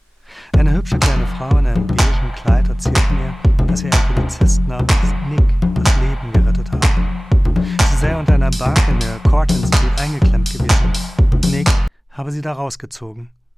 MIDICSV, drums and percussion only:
0, 0, Header, 1, 2, 480
1, 0, Start_track
1, 0, Tempo, 483871
1, 538, Time_signature, 4, 2, 24, 8
1, 11782, End_track
2, 0, Start_track
2, 0, Title_t, "Drums"
2, 533, Note_on_c, 9, 63, 81
2, 537, Note_on_c, 9, 36, 115
2, 632, Note_off_c, 9, 63, 0
2, 637, Note_off_c, 9, 36, 0
2, 910, Note_on_c, 9, 64, 76
2, 1009, Note_off_c, 9, 64, 0
2, 1018, Note_on_c, 9, 36, 113
2, 1019, Note_on_c, 9, 39, 118
2, 1117, Note_off_c, 9, 36, 0
2, 1118, Note_off_c, 9, 39, 0
2, 1153, Note_on_c, 9, 63, 59
2, 1252, Note_off_c, 9, 63, 0
2, 1498, Note_on_c, 9, 36, 111
2, 1597, Note_off_c, 9, 36, 0
2, 1741, Note_on_c, 9, 63, 91
2, 1840, Note_off_c, 9, 63, 0
2, 1875, Note_on_c, 9, 64, 78
2, 1974, Note_off_c, 9, 64, 0
2, 1978, Note_on_c, 9, 36, 117
2, 1979, Note_on_c, 9, 39, 119
2, 2077, Note_off_c, 9, 36, 0
2, 2078, Note_off_c, 9, 39, 0
2, 2458, Note_on_c, 9, 36, 119
2, 2461, Note_on_c, 9, 63, 83
2, 2557, Note_off_c, 9, 36, 0
2, 2560, Note_off_c, 9, 63, 0
2, 2831, Note_on_c, 9, 64, 83
2, 2930, Note_off_c, 9, 64, 0
2, 2938, Note_on_c, 9, 36, 120
2, 2939, Note_on_c, 9, 39, 120
2, 3037, Note_off_c, 9, 36, 0
2, 3038, Note_off_c, 9, 39, 0
2, 3072, Note_on_c, 9, 63, 61
2, 3171, Note_off_c, 9, 63, 0
2, 3418, Note_on_c, 9, 36, 116
2, 3517, Note_off_c, 9, 36, 0
2, 3557, Note_on_c, 9, 64, 97
2, 3657, Note_off_c, 9, 64, 0
2, 3657, Note_on_c, 9, 63, 89
2, 3756, Note_off_c, 9, 63, 0
2, 3898, Note_on_c, 9, 36, 118
2, 3899, Note_on_c, 9, 39, 122
2, 3997, Note_off_c, 9, 36, 0
2, 3998, Note_off_c, 9, 39, 0
2, 4132, Note_on_c, 9, 64, 97
2, 4232, Note_off_c, 9, 64, 0
2, 4378, Note_on_c, 9, 36, 122
2, 4380, Note_on_c, 9, 63, 92
2, 4477, Note_off_c, 9, 36, 0
2, 4479, Note_off_c, 9, 63, 0
2, 4756, Note_on_c, 9, 64, 75
2, 4855, Note_off_c, 9, 64, 0
2, 4858, Note_on_c, 9, 36, 124
2, 4859, Note_on_c, 9, 39, 120
2, 4957, Note_off_c, 9, 36, 0
2, 4958, Note_off_c, 9, 39, 0
2, 4988, Note_on_c, 9, 63, 72
2, 5087, Note_off_c, 9, 63, 0
2, 5337, Note_on_c, 9, 36, 121
2, 5437, Note_off_c, 9, 36, 0
2, 5577, Note_on_c, 9, 63, 98
2, 5677, Note_off_c, 9, 63, 0
2, 5715, Note_on_c, 9, 64, 80
2, 5814, Note_off_c, 9, 64, 0
2, 5818, Note_on_c, 9, 36, 121
2, 5819, Note_on_c, 9, 39, 117
2, 5917, Note_off_c, 9, 36, 0
2, 5918, Note_off_c, 9, 39, 0
2, 6294, Note_on_c, 9, 63, 94
2, 6297, Note_on_c, 9, 36, 116
2, 6393, Note_off_c, 9, 63, 0
2, 6397, Note_off_c, 9, 36, 0
2, 6671, Note_on_c, 9, 64, 74
2, 6770, Note_off_c, 9, 64, 0
2, 6777, Note_on_c, 9, 36, 122
2, 6778, Note_on_c, 9, 39, 113
2, 6877, Note_off_c, 9, 36, 0
2, 6878, Note_off_c, 9, 39, 0
2, 6912, Note_on_c, 9, 63, 65
2, 7011, Note_off_c, 9, 63, 0
2, 7257, Note_on_c, 9, 36, 120
2, 7356, Note_off_c, 9, 36, 0
2, 7394, Note_on_c, 9, 64, 77
2, 7493, Note_off_c, 9, 64, 0
2, 7499, Note_on_c, 9, 63, 97
2, 7599, Note_off_c, 9, 63, 0
2, 7737, Note_on_c, 9, 36, 122
2, 7738, Note_on_c, 9, 39, 116
2, 7836, Note_off_c, 9, 36, 0
2, 7837, Note_off_c, 9, 39, 0
2, 7975, Note_on_c, 9, 64, 85
2, 8074, Note_off_c, 9, 64, 0
2, 8216, Note_on_c, 9, 36, 114
2, 8216, Note_on_c, 9, 63, 87
2, 8316, Note_off_c, 9, 36, 0
2, 8316, Note_off_c, 9, 63, 0
2, 8457, Note_on_c, 9, 46, 102
2, 8556, Note_off_c, 9, 46, 0
2, 8587, Note_on_c, 9, 64, 78
2, 8686, Note_off_c, 9, 64, 0
2, 8697, Note_on_c, 9, 36, 118
2, 8697, Note_on_c, 9, 39, 112
2, 8796, Note_off_c, 9, 36, 0
2, 8796, Note_off_c, 9, 39, 0
2, 8834, Note_on_c, 9, 63, 64
2, 8934, Note_off_c, 9, 63, 0
2, 8936, Note_on_c, 9, 46, 91
2, 9036, Note_off_c, 9, 46, 0
2, 9176, Note_on_c, 9, 36, 112
2, 9275, Note_off_c, 9, 36, 0
2, 9416, Note_on_c, 9, 46, 101
2, 9417, Note_on_c, 9, 63, 96
2, 9516, Note_off_c, 9, 46, 0
2, 9516, Note_off_c, 9, 63, 0
2, 9554, Note_on_c, 9, 64, 73
2, 9653, Note_off_c, 9, 64, 0
2, 9656, Note_on_c, 9, 36, 117
2, 9657, Note_on_c, 9, 39, 114
2, 9756, Note_off_c, 9, 36, 0
2, 9756, Note_off_c, 9, 39, 0
2, 9896, Note_on_c, 9, 46, 89
2, 9995, Note_off_c, 9, 46, 0
2, 10137, Note_on_c, 9, 36, 109
2, 10140, Note_on_c, 9, 63, 86
2, 10236, Note_off_c, 9, 36, 0
2, 10240, Note_off_c, 9, 63, 0
2, 10377, Note_on_c, 9, 46, 101
2, 10476, Note_off_c, 9, 46, 0
2, 10512, Note_on_c, 9, 64, 71
2, 10611, Note_off_c, 9, 64, 0
2, 10617, Note_on_c, 9, 36, 113
2, 10618, Note_on_c, 9, 39, 111
2, 10716, Note_off_c, 9, 36, 0
2, 10717, Note_off_c, 9, 39, 0
2, 10753, Note_on_c, 9, 63, 54
2, 10852, Note_off_c, 9, 63, 0
2, 10858, Note_on_c, 9, 46, 86
2, 10957, Note_off_c, 9, 46, 0
2, 11097, Note_on_c, 9, 36, 111
2, 11196, Note_off_c, 9, 36, 0
2, 11229, Note_on_c, 9, 64, 83
2, 11328, Note_off_c, 9, 64, 0
2, 11337, Note_on_c, 9, 46, 105
2, 11342, Note_on_c, 9, 63, 86
2, 11437, Note_off_c, 9, 46, 0
2, 11441, Note_off_c, 9, 63, 0
2, 11577, Note_on_c, 9, 36, 113
2, 11578, Note_on_c, 9, 39, 109
2, 11677, Note_off_c, 9, 36, 0
2, 11678, Note_off_c, 9, 39, 0
2, 11782, End_track
0, 0, End_of_file